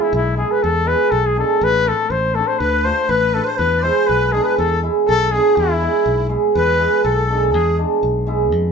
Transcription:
Already playing: hammered dulcimer G#3
0.02 cornet E4
0.13 fingered electric bass B1, cornet E4
0.36 hammered dulcimer G#3 B3 E4, cornet G#4
0.51 cornet B4
0.63 fingered electric bass E2, cornet A4
0.85 hammered dulcimer G#3 B3 E4, cornet B4
1.11 fingered electric bass B1, cornet A4
1.27 cornet G#4
1.36 hammered dulcimer G#3 B3 D4, cornet A4
1.61 fingered electric bass A1, cornet B4
1.85 hammered dulcimer A3 C4 E4, cornet A4
2.10 fingered electric bass A1, cornet C5
2.35 hammered dulcimer A3 C4 D4, cornet A4
2.47 cornet C5
2.59 fingered electric bass D2, cornet B4, accordion B4
2.84 hammered dulcimer A3 D4 F4, accordion C5, cornet C5
3.03 accordion C5
3.09 fingered electric bass A1, accordion B4, cornet B4
3.33 hammered dulcimer A3 D4 E4, cornet A4
3.45 cornet C5, accordion C5
3.57 fingered electric bass E2, cornet B4, accordion B4
3.77 accordion D5
3.82 hammered dulcimer G#3 B3 E4, accordion C5, cornet C5
4.07 fingered electric bass B1, cornet B4, accordion B4
4.32 hammered dulcimer G#3 B3 D4, cornet G#4, accordion G#4
4.43 cornet B4, accordion B4
4.57 fingered electric bass E2, accordion A4, cornet A4
4.63 accordion G#4
4.69 accordion A4
4.82 hammered dulcimer G#3 B3 E4
5.06 fingered electric bass B1, accordion A4, cornet A4
5.32 hammered dulcimer G#3 B3 D4, cornet G#4, accordion G#4
5.56 fingered electric bass E2, cornet E4, accordion E4
5.81 hammered dulcimer G#3 B3 E4
6.06 fingered electric bass B1
6.29 hammered dulcimer G#3 B3 E4
6.55 fingered electric bass E2, accordion B4, cornet B4
6.78 hammered dulcimer G#3 B3 E4
7.04 fingered electric bass B1, cornet A4, accordion A4
7.29 hammered dulcimer G#3 B3 D4
7.49 cornet G#4, accordion A4
7.54 fingered electric bass E2, accordion G#4
7.78 hammered dulcimer G#3 B3 D4
8.03 fingered electric bass B1
8.27 hammered dulcimer G#3 B3 E4
8.52 fingered electric bass F2

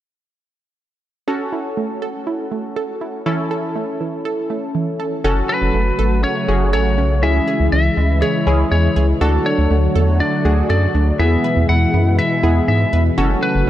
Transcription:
1.28 analog polysynth C#4 F#4 A4, synth arpeggio sound A4
1.52 synth arpeggio sound E4
1.77 synth arpeggio sound A3
2.02 synth arpeggio sound A4
2.27 synth arpeggio sound E4
2.52 synth arpeggio sound A3
2.76 synth arpeggio sound A4
3.01 synth arpeggio sound E4
3.26 synth arpeggio sound E3, analog polysynth C#4 E4 A4
3.51 synth arpeggio sound A4
3.76 synth arpeggio sound A3
4.00 synth arpeggio sound E3
4.25 synth arpeggio sound A4
4.50 synth arpeggio sound A3
4.75 synth arpeggio sound E3
5.00 synth arpeggio sound A4
5.24 analog synth bass F#1, analog synth pad C#3 F#3 A3 F#4, analog polysynth C#4 F#4 A4, synth arpeggio sound A4
5.49 synth arpeggio sound C#4, lead electric guitar B4
5.62 analog synth bass F#1
5.74 analog synth bass F#1, synth arpeggio sound A3
5.99 analog synth bass G#1, synth arpeggio sound A4
6.24 synth arpeggio sound C#4, lead electric guitar C#5
6.48 analog synth bass F#1, synth arpeggio sound A3, analog polysynth C#4 F#4 G#4
6.73 analog synth bass A1, synth arpeggio sound A4, lead electric guitar C#5
6.98 analog synth bass B1, synth arpeggio sound C#4
7.23 analog synth bass C#2, analog synth pad E3 G#3 E4, synth arpeggio sound G#3, analog polysynth C#4 E4 G#4, lead electric guitar E5
7.48 synth arpeggio sound G#4
7.60 analog synth bass C#2
7.72 analog synth bass C#2, synth arpeggio sound C#4, lead electric guitar E5
7.97 analog synth bass D2, synth arpeggio sound G#3
8.22 synth arpeggio sound G#4, lead electric guitar C#5
8.47 analog synth bass C#2, synth arpeggio sound C#4, analog polysynth C#4 E4 G#4
8.71 analog synth bass E2, synth arpeggio sound G#3, lead electric guitar C#5
8.96 analog synth bass C#2, synth arpeggio sound G#4
9.21 analog synth bass D2, analog synth pad D3 F#3 A3 F#4, analog polysynth D4 F#4 A4, synth arpeggio sound A4
9.46 synth arpeggio sound D4, lead electric guitar C#5
9.58 analog synth bass D2
9.71 analog synth bass D2, synth arpeggio sound A3
9.95 analog synth bass E2, synth arpeggio sound A4
10.20 synth arpeggio sound D4, lead electric guitar D5
10.45 analog synth bass D2, synth arpeggio sound A3, analog polysynth D4 F#4 G#4
10.70 analog synth bass F#2, synth arpeggio sound A4, lead electric guitar D5
10.95 analog synth bass D2, synth arpeggio sound D4
11.19 analog synth bass E2, analog synth pad B2 E3 G#3 E4, analog polysynth B3 E4 G#4, synth arpeggio sound B3, lead electric guitar E5
11.44 synth arpeggio sound B4
11.57 analog synth bass E2
11.69 analog synth bass E2, synth arpeggio sound E4, lead electric guitar F#5
11.94 analog synth bass F#2, synth arpeggio sound B3
12.19 synth arpeggio sound B4, lead electric guitar E5
12.43 analog synth bass E2, analog polysynth B3 E4 G#4, synth arpeggio sound E4
12.68 analog synth bass G#2, synth arpeggio sound B3, lead electric guitar E5
12.93 analog synth bass E2, synth arpeggio sound B4
13.18 analog synth bass F#1, analog synth pad C#3 F#3 A3 F#4, analog polysynth C#4 F#4 A4, synth arpeggio sound C#5
13.43 synth arpeggio sound F#4, lead electric guitar B4
13.55 analog synth bass F#1

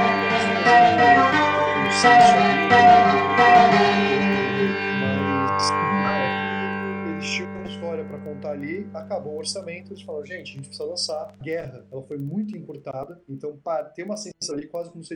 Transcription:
Already playing: tanpura G2 D3 G3
0.04 sitar G4
0.21 sitar G4
0.30 sitar A3
0.38 tanpura G3, sitar G4
0.47 sitar G4
0.55 sitar G4
0.65 sitar A#3
0.81 sitar A3
0.86 tanpura G2
0.98 sitar A#3
1.07 sitar G4
1.16 sitar C4
1.24 sitar G4
1.32 tanpura D3, sitar D4
1.41 sitar G4
1.67 sitar G4
1.75 tanpura G3, sitar G4
1.84 sitar G4
2.03 sitar A#3
2.10 sitar G4
2.19 tanpura G3, sitar A3
2.27 sitar G4
2.36 sitar G3
2.44 sitar G4
2.53 sitar G4
2.68 tanpura G2, sitar A#3
2.79 sitar G4
2.87 sitar A3
2.95 sitar G4
3.05 sitar G3
3.11 tanpura D3, sitar G4
3.21 sitar G4
3.29 sitar G4
3.37 sitar A#3
3.47 sitar G4
3.55 tanpura G3, sitar A3
3.64 sitar G4
3.70 tanpura D3, sitar G3
4.15 tanpura G3
4.59 tanpura G3
5.03 tanpura G2
5.47 tanpura D3
5.90 tanpura G3

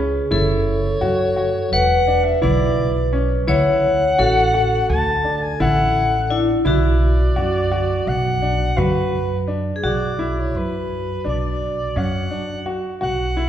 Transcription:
Already playing: upright bass C#2, grand piano C#4, vibraphone G#4
0.31 upright bass F#1, grand piano E4, vibraphone A4, soprano saxophone C#5, frame drum
1.01 upright bass F#2, grand piano F#4
1.36 grand piano F#4, frame drum
1.72 upright bass E1, vibraphone B4, soprano saxophone F#5
2.07 grand piano D4, frame drum
2.24 soprano saxophone E5
2.42 upright bass B1, grand piano E4, soprano saxophone D5, frame drum
3.13 grand piano C#4
3.47 upright bass D2, grand piano E4, vibraphone C#5, soprano saxophone F#5, frame drum
4.18 upright bass A1, grand piano F#4, vibraphone A4
4.54 grand piano F#4, frame drum
4.89 upright bass D2, soprano saxophone A5
5.24 grand piano D4, frame drum
5.43 soprano saxophone G#5
5.60 upright bass A1, grand piano E4, soprano saxophone F#5, frame drum
6.30 grand piano D4, vibraphone E4
6.65 upright bass B1, grand piano E4, vibraphone F#4, soprano saxophone D5, frame drum
7.36 upright bass F#2, grand piano F#4, frame drum
7.71 grand piano F#4, frame drum
8.07 upright bass B1, soprano saxophone F#5
8.42 grand piano D4
8.77 upright bass F#2, grand piano F#4, soprano saxophone B4, frame drum
9.47 grand piano D4
9.76 vibraphone G#4
9.83 upright bass B1, grand piano F#4, vibraphone F#4, soprano saxophone D5
10.19 grand piano E4
10.39 soprano saxophone C#5
10.55 upright bass F#2, soprano saxophone B4
11.24 upright bass B1, grand piano D4
11.29 soprano saxophone D5
11.96 upright bass F#2, grand piano C#4, soprano saxophone F#5
12.31 grand piano D4
12.66 grand piano F#4
13.01 upright bass B1, grand piano F#4, soprano saxophone F#5
13.37 grand piano E4

